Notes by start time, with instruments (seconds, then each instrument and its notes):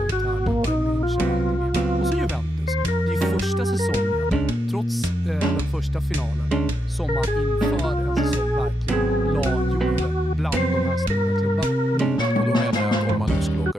0.09 tonewheel organ G#1 F#4, kick, ride
0.46 tonewheel organ A#3, kick
0.64 tonewheel organ A#1 D#4, kick, hi-hat pedal, ride
1.03 tonewheel organ F4
1.20 tonewheel organ C2, hollow-body jazz guitar F#3 B3 C4, kick, ride
1.74 tonewheel organ C#2, hollow-body jazz guitar F#3 B3 C4, kick, hi-hat pedal, ride
2.11 ride
2.29 tonewheel organ D#2, kick, ride
2.68 tonewheel organ C5
2.84 tonewheel organ F2 A#4, kick, hi-hat pedal, ride
3.21 hollow-body jazz guitar D#3 G3 C#4 F#4, ride
3.39 tonewheel organ F#2 G4, kick, ride
3.79 tonewheel organ A#4
3.94 tonewheel organ G2, kick, hi-hat pedal, ride
4.13 tonewheel organ D#2
4.31 tonewheel organ C#2, hollow-body jazz guitar G#3 C#4 D4, kick, ride
4.48 tonewheel organ A#2, kick, ride
5.03 tonewheel organ F2, kick, hi-hat pedal, ride
5.41 hollow-body jazz guitar G#3 C#4 D4, snare, ride
5.59 tonewheel organ C#2, kick, ride
6.14 tonewheel organ D2, kick, hi-hat pedal, ride
6.51 hollow-body jazz guitar G#3 C#4 D4, ride
6.69 tonewheel organ A#1, kick, ride
7.09 tonewheel organ A#4
7.23 tonewheel organ G#1, kick, hi-hat pedal, ride
7.28 tonewheel organ G#4
7.61 hollow-body jazz guitar G#3 C#4 D4, snare
7.78 tonewheel organ C2, kick, ride
7.84 tonewheel organ F4
8.17 hollow-body jazz guitar G#3 C#4 D4, tonewheel organ G#4
8.33 tonewheel organ A#1, kick, hi-hat pedal, ride
8.88 tonewheel organ G#1, hollow-body jazz guitar F#3 B3 C4, kick, ride
8.93 tonewheel organ G#4
9.43 tonewheel organ B1 F#4, kick, hi-hat pedal, ride
9.81 hollow-body jazz guitar F#3 B3 C4
9.98 tonewheel organ D#2, kick, ride
10.52 tonewheel organ F2, hollow-body jazz guitar F#3 B3 C4, kick, hi-hat pedal, ride
10.57 tonewheel organ C5
11.07 tonewheel organ G2 A#4, kick, ride
11.62 tonewheel organ C3, kick, hi-hat pedal, ride
11.99 hollow-body jazz guitar G#3 C#4 D4, ride
12.18 tonewheel organ A#2 C#5, snare
12.36 high tom
12.54 snare
12.72 tonewheel organ G#2 C5, snare, hi-hat pedal
12.91 snare
13.09 floor tom
13.28 tonewheel organ D#2, hollow-body jazz guitar D#3 G3 C#4, kick, crash
13.66 tonewheel organ F#4